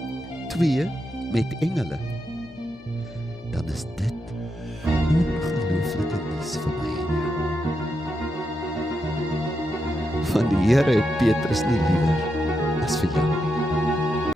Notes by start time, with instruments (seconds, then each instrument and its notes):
Already playing: synth drone C2, violin section G5
0.03 analog synth bass C3
0.30 analog synth bass C3, violin section F5
0.57 analog synth bass C3
0.85 double bass section C2, analog synth bass C3, cello section C3, violin section G5
1.13 analog synth bass C4
1.40 analog synth bass C3
1.70 analog synth bass C3
1.99 double bass section A#1, synth drone A#1, cello section A#2, analog synth bass A#2, violin section D#5, reverse cymbal
2.27 analog synth bass A#3
2.56 analog synth bass A#3, violin section D5
2.86 analog synth bass A#2
3.15 analog synth bass A#2
3.44 analog synth bass A#2
3.72 double bass section F1, cello section F2, analog synth bass A#2
4.01 analog synth bass A#3
4.30 analog synth bass A#2
4.59 analog synth bass A#2
4.86 cello section D#2, double bass section D#2, synth drone D#2, analog synth bass D#3, viola section F#4, violin section F5 A#5, impact
5.00 cello section D#2, viola section F4
5.14 analog synth bass D#3, clarinet A#4
5.28 cello section D#2, viola section F#4
5.42 cello section D#2, double bass section D#2, analog synth bass D#3, viola section F4
5.56 cello section D#2, viola section F#4
5.69 analog synth bass D#3
5.83 cello section D#2, viola section F#4
5.96 cello section D#2, double bass section D#2, analog synth bass D#4, viola section F#4, clarinet G#4
6.11 cello section D#2, viola section F4
6.25 double bass section D#2, cello section D#2, analog synth bass D#3, viola section F#4
6.39 cello section D#2, viola section F4
6.53 cello section D#2, double bass section D#2, analog synth bass D#3, viola section F#4, clarinet F#4
6.67 cello section D#2, viola section F#4
6.81 analog synth bass D#4
6.95 cello section D#2, viola section F#4
7.08 cello section D#2, double bass section D#2, analog synth bass D#3, viola section F4, clarinet F4
7.22 cello section D#2, viola section F#4
7.36 double bass section D#2, cello section D#2, analog synth bass D#3, viola section F#4
7.64 cello section D#2, synth drone D#2, double bass section D#2, analog synth bass D#3, clarinet D#4, viola section F#4, violin section F5 A#5
7.78 cello section D#2, viola section F4
7.92 analog synth bass D#3
8.05 cello section D#2, viola section F#4
8.20 double bass section D#2, cello section D#2, analog synth bass D#3, viola section F4
8.34 cello section D#2, viola section F#4
8.48 analog synth bass D#3
8.62 cello section D#2, viola section F#4
8.75 double bass section D#2, cello section D#2, analog synth bass D#4, viola section F#4
8.89 cello section D#2, viola section F4
9.03 double bass section D#2, cello section D#2, analog synth bass D#3, viola section F#4
9.17 cello section D#2, viola section F4
9.30 double bass section D#2, cello section D#2, analog synth bass D#3, viola section F#4
9.45 cello section D#2, viola section F#4
9.58 analog synth bass D#4
9.72 cello section D#2, viola section F#4
9.85 cello section D#2, double bass section D#2, analog synth bass D#3, viola section F4
9.99 cello section D#2, viola section F#4
10.12 cello section D#2, double bass section D#2, analog synth bass D#3, viola section F#4
10.40 synth drone D#2, double bass section D#2, cello section D#2, analog synth bass D#3, viola section F#4, violin section G#5 A#5
10.53 cello section D#2, viola section F4
10.67 analog synth bass D#3, clarinet C#5
10.80 cello section D#2, viola section F#4
10.95 cello section D#2, double bass section D#2, analog synth bass D#3, viola section F4
11.09 cello section D#2, viola section F#4
11.23 analog synth bass D#3
11.36 cello section D#2, viola section F#4
11.49 cello section D#2, double bass section D#2, analog synth bass D#4, viola section F#4, clarinet B4
11.63 cello section D#2, viola section F4
11.77 cello section D#2, double bass section D#2, analog synth bass D#3, viola section F#4
11.91 cello section D#2, viola section F4
12.06 cello section D#2, double bass section D#2, analog synth bass D#3, viola section F#4, clarinet A#4
12.19 cello section D#2, viola section F#4
12.34 analog synth bass D#4
12.46 cello section D#2, viola section F#4
12.60 cello section D#2, double bass section D#2, analog synth bass D#3, viola section F4, clarinet G#4
12.75 cello section D#2, viola section F#4
12.88 cello section D#2, double bass section D#2, analog synth bass D#3, viola section F#4
13.14 cello section D#2, double bass section D#2, synth drone D#2, analog synth bass D#3, clarinet F#4, viola section F#4, violin section G#5 A#5
13.30 cello section D#2, viola section F4
13.44 analog synth bass D#3
13.57 cello section D#2, viola section F#4
13.71 cello section D#2, double bass section D#2, analog synth bass D#3, viola section F4
13.85 cello section D#2, viola section F#4
13.98 analog synth bass D#3
14.12 cello section D#2, viola section F#4
14.25 cello section D#2, double bass section D#2, analog synth bass D#4, viola section F#4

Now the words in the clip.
twee met engele, dan is dit ongelooflike nuus vir my en jou. Van die Here het Petrus nie liewer as vir jou nie.